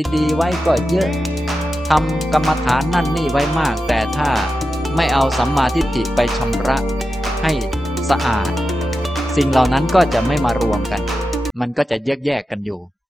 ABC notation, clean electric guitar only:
X:1
M:4/4
L:1/16
Q:1/4=125
K:Dm
V:1 name="Clean electric guitar"
F4 E4 D4 D4 | C8 G2 F6 | G4 G4 A4 G4 | B8- B2 G6 |
A4 A3 B c3 d4 A | B4 c6 B6 |]